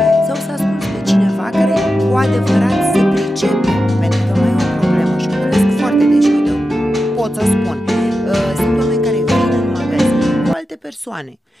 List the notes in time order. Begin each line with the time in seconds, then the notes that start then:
Already playing: D#2 D#3 G3 C#4 E4
0.12 closed hi-hat
0.34 cross-stick, closed hi-hat
0.58 G3 C#4 E4, kick, closed hi-hat
0.81 A#1 A#2, kick, cross-stick, closed hi-hat
1.04 A#1 G3 C#4 E4, closed hi-hat
1.29 closed hi-hat
1.53 G3 C4 D#4 E4, kick, closed hi-hat
1.76 G#1 G#2 G4, kick, cross-stick, closed hi-hat
1.99 closed hi-hat
2.23 D#4, closed hi-hat
2.46 G3 C4 D#4, kick, cross-stick, closed hi-hat
2.69 D#2 D#3 F4, kick, closed hi-hat
2.93 D#2 G3 C4 D#4 G4, closed hi-hat
3.16 cross-stick, closed hi-hat
3.40 F#3 A#3 C4 G#4, kick, closed hi-hat
3.64 G#1 G#2 A#4, kick, closed hi-hat
3.88 closed hi-hat
4.11 cross-stick, closed hi-hat
4.35 F#3 A#3 C4, kick, closed hi-hat
4.58 D#2 D#3, kick, cross-stick, closed hi-hat
4.82 D#2 F#3 A#3 C4, closed hi-hat
5.05 closed hi-hat
5.29 C4, kick, closed hi-hat
5.52 G1 G3 A#3 F4 A4, kick, cross-stick, closed hi-hat
5.77 D4, closed hi-hat
6.00 A#3 F4 A4, closed hi-hat
6.23 G4, kick, cross-stick, closed hi-hat
6.46 D2 D3, kick, closed hi-hat
6.70 D2 A#3 F4 A4, closed hi-hat
6.94 cross-stick, closed hi-hat
7.17 kick, closed hi-hat
7.40 G1 G3 A#3 F4 A4, kick, closed hi-hat
7.64 closed hi-hat
7.88 A#3 F4 A4, cross-stick, closed hi-hat
8.10 kick, closed hi-hat
8.33 D2 D3, kick, cross-stick, closed hi-hat
8.57 D2 A#3 F4 A4, closed hi-hat
8.81 closed hi-hat
9.04 kick, closed hi-hat
9.27 G1 G2 F3 A#3 C4, kick, cross-stick, closed hi-hat
9.32 F4
9.51 closed hi-hat
9.75 closed hi-hat
9.80 D4
9.98 D2 F3 A#3 C4, kick, cross-stick, closed hi-hat
10.21 D2 D3, kick, closed hi-hat
10.45 F3 A#3 C4, closed hi-hat